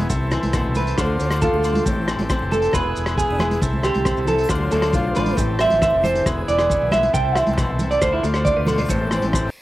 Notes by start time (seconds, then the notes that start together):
Already playing: E4
0.09 C2 C3 C4 A4, kick, closed hi-hat, maracas
0.31 E3, cross-stick, closed hi-hat, low agogo, maracas
0.43 C2, closed hi-hat, high conga
0.53 B2, kick, cross-stick, closed hi-hat, low agogo, maracas
0.66 C2
0.75 C3 B4, closed hi-hat, high conga, low conga, maracas
0.87 closed hi-hat, maracas
0.97 D2 D3 D4 F4 C5, kick, cross-stick, closed hi-hat, low agogo, maracas
1.20 D2 A3, closed hi-hat, maracas
1.30 cross-stick, closed hi-hat, low agogo, maracas
1.42 F4 A4, kick, closed hi-hat, maracas
1.53 D2
1.64 A3, closed hi-hat, low agogo, maracas
1.74 closed hi-hat, high conga
1.85 A1 A2 C4 G4 A4, kick, closed hi-hat, maracas
2.08 E3, cross-stick, closed hi-hat, low agogo, maracas
2.19 A1, closed hi-hat, high conga
2.30 C4, kick, cross-stick, closed hi-hat, low agogo, maracas
2.41 F1
2.51 E3 A4, closed hi-hat, high conga, low conga, maracas
2.62 closed hi-hat, maracas
2.73 E1 E2 B3 E4 G#4 B4, kick, cross-stick, closed hi-hat, low agogo, maracas
2.95 E1, closed hi-hat, maracas
3.06 cross-stick, closed hi-hat, low agogo, maracas
3.18 B3 G#4, kick, closed hi-hat, maracas
3.30 E1
3.39 E3, cross-stick, closed hi-hat, high conga, low conga, low agogo
3.51 closed hi-hat, high conga
3.61 C2 C3 C4 E4 A4, kick, closed hi-hat, maracas
3.73 high conga
3.83 G4, muted nylon-string guitar stroke, cross-stick, closed hi-hat, low agogo, maracas
3.94 C2, closed hi-hat, high conga
4.05 C4, kick, cross-stick, closed hi-hat, low agogo, maracas
4.17 C2, maracas
4.26 E3 A4, closed hi-hat, low conga, maracas
4.38 closed hi-hat, maracas
4.48 D2 D3 D4 F4 C5, muted clean electric guitar stroke, kick, cross-stick, closed hi-hat, low agogo, maracas
4.71 D2 A3 A4, closed hi-hat, maracas
4.82 cross-stick, closed hi-hat, low agogo
4.93 B1 F4, kick, closed hi-hat, maracas
5.15 A1 A3 B4, closed hi-hat, high conga, low conga, low agogo, maracas
5.26 closed hi-hat, high conga
5.37 A1 A2 C4 G4 A4, kick, closed hi-hat, maracas
5.59 E3 E5, cross-stick, closed hi-hat, low agogo, maracas
5.70 A1, closed hi-hat, high conga
5.82 C4 E5, kick, cross-stick, closed hi-hat, low agogo, maracas
5.94 F1
6.03 E3 C5, closed hi-hat, high conga, low conga, maracas
6.15 closed hi-hat, maracas
6.25 E1 E2 B3 E4 G#4, kick, cross-stick, closed hi-hat, low agogo, maracas
6.48 E1 E3 D5, closed hi-hat, maracas
6.59 cross-stick, closed hi-hat, low agogo, maracas
6.70 B3, kick, closed hi-hat, maracas
6.82 B1
6.92 E5, muted nylon-string guitar stroke, cross-stick, closed hi-hat, high conga, low conga, low agogo, maracas
7.03 closed hi-hat, high conga
7.13 C2 C3 C4 A4 G5, kick, closed hi-hat, maracas
7.36 E3 E5, cross-stick, closed hi-hat, low agogo, maracas
7.47 C2, closed hi-hat, high conga
7.58 B2, kick, cross-stick, closed hi-hat, low agogo, maracas
7.70 C2
7.79 C3, closed hi-hat, high conga, low conga, maracas
7.91 D5, closed hi-hat, maracas
8.02 D2 D3 D4 F4 C5, kick, cross-stick, closed hi-hat, low agogo, maracas
8.12 E4
8.23 D2 A3, muted clean electric guitar stroke, closed hi-hat, maracas
8.34 C5, cross-stick, closed hi-hat, low agogo, maracas
8.45 C3 D5, kick, closed hi-hat, maracas
8.57 D2 B4
8.67 B2 A4, closed hi-hat, high conga, low conga, low agogo, maracas
8.78 B4, closed hi-hat, high conga
8.88 A1 A2 C4 G4 A4 C5, kick, closed hi-hat, maracas
9.11 E3, cross-stick, closed hi-hat, low agogo, maracas
9.22 A1, closed hi-hat, high conga
9.33 C4, kick, cross-stick, closed hi-hat, low agogo, maracas
9.45 A1